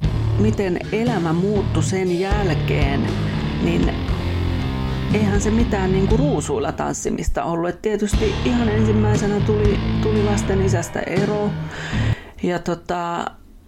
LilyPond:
<<
  \new Staff \with { instrumentName = "Distorted electric guitar" } { \clef bass \time 4/4 \key d \minor \tempo 4 = 59 <d, a,>8 r4 <d, a,>16 r8 <d, a, d>8 <gis, ees gis>8 <d, a, d>8 <f, c>16 | <f, c f>8 <c g c'>8 <g, d>16 <f, c>16 <c g>16 <gis, ees>16 r2 | <d, a, d>8 <d, a,>8 r16 <d, a,>16 <a, e a>8. <d, a,>16 r4 r16 <d, a,>16 | }
  \new Staff \with { instrumentName = "Distorted electric guitar" } { \clef bass \time 4/4 \key d \minor <d, a,>8 r4 <d, a,>16 r8 <d, a, d>8 <gis, ees gis>8 <d, a, d>8 <f, c>16 | <f, c f>8 <c g c'>8 <g, d>16 <f, c>16 <c g>16 <gis, ees>16 r2 | <d, a, d>8 <d, a,>8 r16 <d, a,>16 <a, e a>8. <d, a,>16 r4 r16 <d, a,>16 | }
  \new Staff \with { instrumentName = "Fingered electric bass" } { \clef bass \time 4/4 \key d \minor d,,8 r4 d,,16 r8 d,,8 gis,,8 d,,8 f,,16 | f,,8 c,8 g,,16 f,,16 c,16 gis,,16 r2 | d,,8 d,,8 r16 d,,16 a,,8. d,,16 r4 r16 d,,16 | }
  \new DrumStaff \with { instrumentName = "Drums" } \drummode { \time 4/4 <hho bd>8. sn16 <hho sn>4 hho16 bd8 bd16 <hho sn>8. bd16 | <hho bd>8. sn16 <hho sn>16 bd16 bd8 <cymc bd>4 r4 | <cymc bd>4 <cymc sn>8 bd8 cymc4 <cymc sn>4 | }
>>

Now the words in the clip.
miten elämä muuttui sen jälkeen, niin eihän se mitään niin kuin ruusuilla tanssimista ollut. Et tietysti ihan ensimmäisenä tuli, tuli lasten isästä ero ja tota,